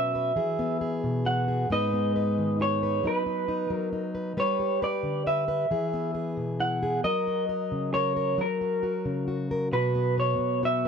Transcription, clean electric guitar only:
Already playing: E5
1.26 F#5
1.72 D#5
2.62 C#5
3.07 B4
3.70 A#4
4.40 C#5
4.84 D5
5.27 E5
6.60 F#5
7.04 D#5
7.94 C#5
8.41 A#4
9.73 B4
10.20 C#5
10.65 E5

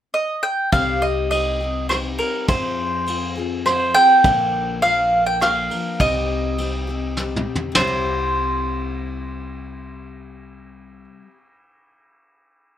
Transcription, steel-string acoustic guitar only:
0.72 C3 G3 C4 D#4 G4
1.31 G3 C4 D#4 G4
1.60 C4 D#4 G4
1.90 G3 C4 D#4 G4
2.48 F3 C4 F4 G#4
3.07 F3 C4 F4 G#4
3.36 C4 F4 G#4
3.65 F3 C4 F4 G#4
3.95 C4 F4 G#4
4.24 A#2 D3 F3 A#3 D4 A#4
4.82 F3 A#3 D4 A#4
5.40 F3 A#3 D4 A#4
5.70 F3 A#3 D4 A#4
6.00 C3 G3 C4 D#4 G4
6.58 G3 C4 D#4 G4
6.87 C4 D#4 G4
7.17 G3 C4 D#4 G4
7.72 C3
7.77 G3 C4
7.84 E4 G4

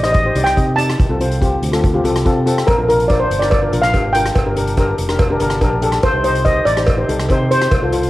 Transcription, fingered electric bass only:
Already playing: A1
0.35 C2
0.57 C3
0.99 C2
1.09 C2
1.62 D2
2.04 C2
2.26 C3
2.68 A#1
2.78 A#1
3.30 G1
3.72 A#1
3.94 G#1
4.35 G1
4.46 G1
4.99 F1
5.41 G1
5.61 A#1
6.03 C2
6.13 C2
6.66 A1
7.09 C2
7.29 C3
7.71 C2
7.81 C2

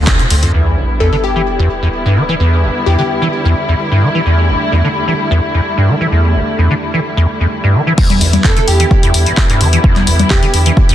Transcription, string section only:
Already playing: D3 A3 C4 F4
0.54 D3 G3 B3 E4
4.26 A3
7.98 D3 G3 B3 E4

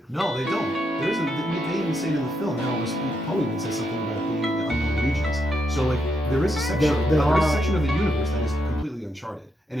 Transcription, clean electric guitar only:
0.21 B4
0.47 C#5
0.75 C#5
1.03 B4
1.27 A4
4.44 E5
4.70 F#5
4.98 F#5
5.24 E5
5.52 D5
6.56 B4
7.36 C#5
7.89 D5
8.42 C#5

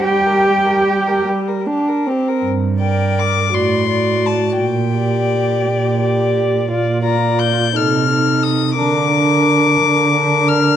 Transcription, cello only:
0.05 G4
2.45 G2
3.53 A2
4.61 A#2
5.68 A#2
6.71 A#2
7.76 C3
8.79 D3
9.81 D3

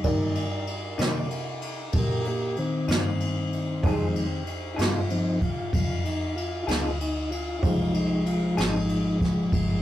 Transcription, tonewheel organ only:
Already playing: D#4
0.05 D#3 A#3
0.99 D#3 A#3 D5
1.92 G4 A4
1.97 A#4
2.27 A#3 G4
2.58 D#3 C4
3.84 F3 G#3 D#4
4.74 E4
4.78 F4
5.11 F3 C4 D#4
5.43 F4
5.74 F4
6.04 D#4
6.36 F4
6.63 E4
6.68 F4
7.01 D#4
7.31 F4
7.59 F3 E4
7.63 G#3 D#4 F4
7.93 D#4
8.26 F4
8.57 D#4

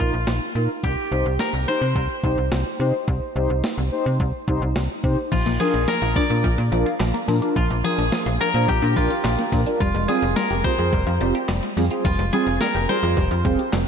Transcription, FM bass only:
0.00 A#1
0.13 A#1
0.28 A#1
0.55 A#2
0.84 C2
1.12 C2
1.26 C2
1.53 C2
1.82 C3
1.96 C2
2.24 C2
2.38 C2
2.52 C2
2.80 C3
3.08 C2
3.36 C2
3.50 C2
3.78 C2
4.06 C3
4.20 C2
4.48 C2
4.62 C2
4.76 C2
5.04 C3
5.32 A#1
5.46 A#1
5.74 A#1
6.02 A#1
6.30 A#2
6.44 A#1
6.58 A#2
6.72 A#1
7.00 A#1
7.28 A#2
7.56 A#1
7.70 A#1
7.98 A#1
8.26 A#1
8.54 A#2
8.68 A#1
8.82 A#2
8.96 A#1
9.24 A#1
9.52 A#2
9.81 F1
9.95 F1
10.23 F1
10.51 F1
10.79 F2
10.93 F1
11.07 F2
11.21 F1
11.49 F1
11.77 F2
12.05 F1
12.19 F1
12.47 F1
12.75 F1
13.03 F2
13.17 F1
13.31 F2
13.45 F1
13.73 F1

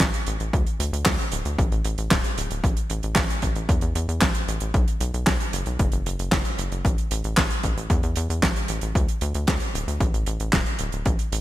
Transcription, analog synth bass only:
0.01 A1
0.27 A1
0.40 A1
0.53 D2
0.80 D2
0.93 D2
1.06 D2
1.32 D1
1.45 D2
1.58 A1
1.72 A1
1.85 A1
1.98 A1
2.11 D1
2.37 D1
2.51 D1
2.64 A1
2.90 A1
3.03 A1
3.16 A1
3.43 A1
3.56 A1
3.69 E2
3.82 E2
3.95 E2
4.08 E2
4.22 A1
4.48 A1
4.61 A1
4.74 B1
5.00 B1
5.14 B1
5.27 B1
5.53 F#1
5.66 B1
5.79 F#1
5.92 F#1
6.06 F#1
6.19 F#1
6.32 F#1
6.58 F#1
6.71 F#1
6.85 A1
7.11 A1
7.24 A1
7.37 A1
7.64 A1
7.77 A1
7.90 E2
8.03 E2
8.17 E2
8.30 E2
8.43 A1
8.69 A1
8.82 A1
8.95 D2
9.22 D2
9.35 D2
9.48 D2
9.74 D1
9.87 D2
10.00 A1
10.13 A1
10.27 A1
10.40 A1
10.53 D1
10.79 D1
10.93 D1
11.06 A1
11.32 A1

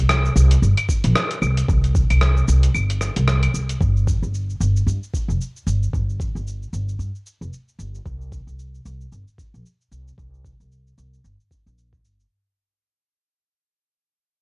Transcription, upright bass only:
Already playing: C2
0.36 C2
0.62 G1
1.04 A#1
1.42 C2
1.69 C2
2.10 C2
2.48 C2
2.75 G1
3.17 C2
3.54 C2
3.81 G1
4.22 G1
4.60 G1
4.86 G2
5.28 F1
5.67 G1
5.93 G1
6.35 G1
6.73 G1
6.99 G2
7.41 F1
7.79 G1
8.06 C2
8.47 C2
8.86 C2
9.12 G1
9.54 A#1
9.92 C2
10.18 C2
10.60 C2
10.98 C2
11.24 G1
11.66 A#1
12.04 G1

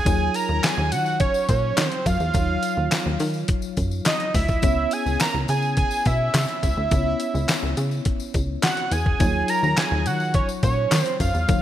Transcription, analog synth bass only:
0.06 D#2
0.49 D#2
0.78 D#2
0.92 D#3
1.49 A#2
1.77 D#3
2.06 F#2
2.20 E2
2.35 D#2
2.77 D#2
3.06 D#2
3.20 D#3
3.77 F#2
4.34 D2
4.63 C#2
5.06 C#2
5.34 C#2
5.49 C#3
6.06 B2
6.34 C#3
6.63 C#2
6.77 D2
6.92 C#2
7.34 C#2
7.63 C#2
7.77 C#3
8.34 C#2
8.91 E2
9.20 D#2
9.63 D#2
9.92 D#2
10.06 D#3
10.63 A#2
10.92 D#3
11.20 F#2
11.34 E2
11.49 D#2

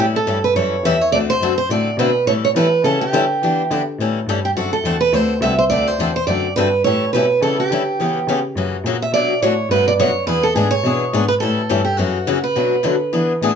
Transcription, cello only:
Already playing: A2
0.26 G2
0.55 F#2
0.84 E2
1.00 E2
1.12 D2
1.41 F#2
1.69 A2
1.86 A2
1.97 B2
2.26 A2
2.55 E3
2.84 C#3
3.13 D3
3.42 E3
3.70 D3
3.99 A2
4.27 G2
4.56 F#2
4.84 E2
5.13 D2
5.41 C2
5.70 D2
5.99 E2
6.27 F#2
6.57 G2
6.85 A2
7.13 B2
7.42 C#3
7.59 C#3
7.70 D3
7.99 E3
8.27 C#3
8.56 F#2
8.72 F#2
8.84 A#2
9.13 B2
9.42 A2
9.69 G2
9.98 F#2
10.27 E2
10.55 G#2
10.84 B2
11.13 G#2
11.42 A2
11.70 G2
11.99 F#2
12.27 C#3
12.56 B2
12.85 D3
13.13 E3
13.41 A2

